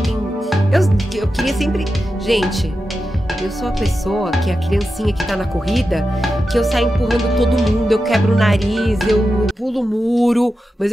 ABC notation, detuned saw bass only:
X:1
M:4/4
L:1/16
Q:"Swing 16ths" 1/4=126
K:Glyd
V:1 name="Detuned saw bass" clef=bass
z4 G,,4 z2 D,,,2 B,,,4 | D,,,12- D,,,2 F,,,2 | z4 E,,4 z2 D,,,3 B,,,3 | B,,,12- B,,,2 D,,2 |
z4 G,,4 z2 D,,,2 B,,,4 |]